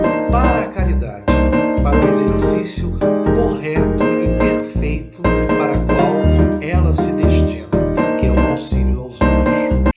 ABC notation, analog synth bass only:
X:1
M:4/4
L:1/8
Q:"Swing 16ths" 1/4=121
K:Cm
V:1 name="Analog synth bass" clef=bass
z C,, z C,, z C,, z C,, | z F,,, z F,,, z F,,, z F,,, | z B,,, z B,,, z B,,, z B,,, | z E,, z E,, z E,, z E,,, |
z C,, z C,, z C,, z C,, |]